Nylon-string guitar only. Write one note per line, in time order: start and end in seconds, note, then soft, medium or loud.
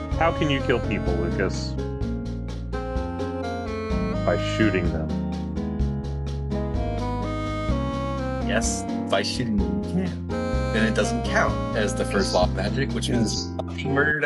0.00 0.78 D#3 soft
0.00 0.79 A3 medium
0.00 0.79 C#4 medium
0.12 1.04 F2 soft
0.83 1.26 D#3 medium
0.83 1.26 A3 medium
0.83 1.26 C#4 medium
1.30 1.73 D#3 medium
1.30 1.74 A3 medium
1.30 1.74 C#4 medium
1.77 2.68 C#4 medium
1.77 2.68 G#4 medium
1.77 2.68 C5 medium
2.01 2.93 A#3 medium
2.73 3.16 G#4 medium
2.73 3.16 C5 medium
2.96 3.88 F3 soft
3.18 3.86 C#4 medium
3.18 3.86 G#4 medium
3.18 3.86 C5 medium
3.90 4.82 G#2 medium
3.90 4.37 F#3 medium
3.90 4.37 A3 medium
3.90 4.37 C4 medium
4.61 5.04 F#3 medium
4.61 5.05 A3 medium
4.61 5.05 C4 medium
4.84 5.77 D#3 medium
5.09 5.52 F#3 medium
5.09 5.52 A3 medium
5.09 5.52 C4 medium
5.56 6.47 G#3 medium
5.56 6.47 B3 medium
5.56 6.47 E4 medium
5.80 6.72 C#3 soft
6.50 7.18 G#3 medium
6.50 7.18 B3 medium
6.50 7.18 E4 medium
6.73 7.66 G#2 medium
7.20 7.64 G#3 medium
7.20 7.64 B3 medium
7.68 8.61 C3 soft
7.68 8.36 E3 medium
7.68 8.36 A#3 medium
7.68 8.36 C#4 medium
8.40 8.83 E3 medium
8.40 8.83 A#3 soft
8.40 8.84 C#4 medium
8.63 9.56 G2 medium
8.87 9.54 E3 medium
8.87 9.54 A#3 medium
8.87 9.55 C#4 medium
9.58 10.51 F3 medium
9.58 10.05 A#3 soft
9.58 10.05 D#4 medium
9.58 10.06 G#4 medium
10.29 10.73 A#3 medium
10.29 10.73 D#4 medium
10.29 10.73 G#4 medium
10.53 11.45 C3 medium
10.77 11.20 A#3 medium
10.77 11.20 D#4 medium
10.77 11.21 G#4 medium
11.24 12.15 G#3 medium
11.24 12.15 D#4 medium
11.47 12.40 A#2 medium
12.18 12.62 A#3 medium
12.18 12.62 E4 medium
12.18 12.62 A4 medium
12.42 13.34 C3 medium
12.66 13.10 A#3 medium
12.66 13.10 E4 medium
12.66 13.10 A4 medium
13.13 13.82 A3 medium
13.13 13.82 E4 medium
13.13 13.83 G4 medium
13.36 14.12 F3 soft
13.84 14.12 A3 medium
13.84 14.12 E4 soft
13.84 14.12 G4 medium